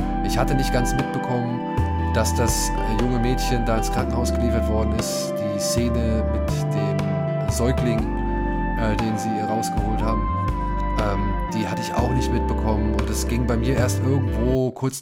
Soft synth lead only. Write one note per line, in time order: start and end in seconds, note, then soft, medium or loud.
0.00 0.48 G5 loud
0.49 1.45 G5 loud
1.43 1.50 G#5 medium
1.49 1.98 A5 loud
1.99 3.00 A5 loud
2.99 4.00 G5 loud
3.99 5.00 E5 loud
4.99 6.50 D5 loud
6.49 8.00 E5 loud
7.99 9.00 A5 loud
8.99 10.00 G5 loud
9.99 10.50 C6 loud
10.49 11.50 B5 loud
11.49 12.99 A5 loud